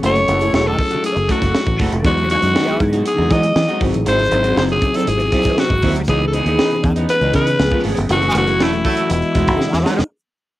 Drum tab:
HH |xxxx--oxxxxx-xox|xxxx-xxxx-xx-xox|xxxx-xxxxxxx-xox|x-xx-xxxxxxx--ox|
SD |----o-----ooo---|----o-----o-o---|----o-----ooo---|----o-----o-o---|
BD |------o---oo-oo-|o-----o---o---o-|------o---oo-oo-|o-----o---o--o--|

HH |xxxx-xoxxxxx----|
SD |----o-----oooooo|
BD |------o---oo----|